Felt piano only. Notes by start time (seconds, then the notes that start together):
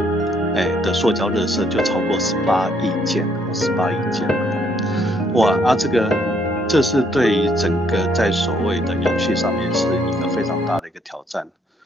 Already playing: G#4
0.65 A#4
1.78 C5
2.47 C#5
3.61 A#4
4.29 C5
5.43 A#4
6.11 C5
7.24 G#4
7.92 A#4
9.06 C5
9.74 C#5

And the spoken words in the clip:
哎，的塑胶垃圾就超过十八亿件，哦，十八亿件了，哈，哇，啊，这个这是对于整个在所谓的永续上面是一个非常大的一个挑战，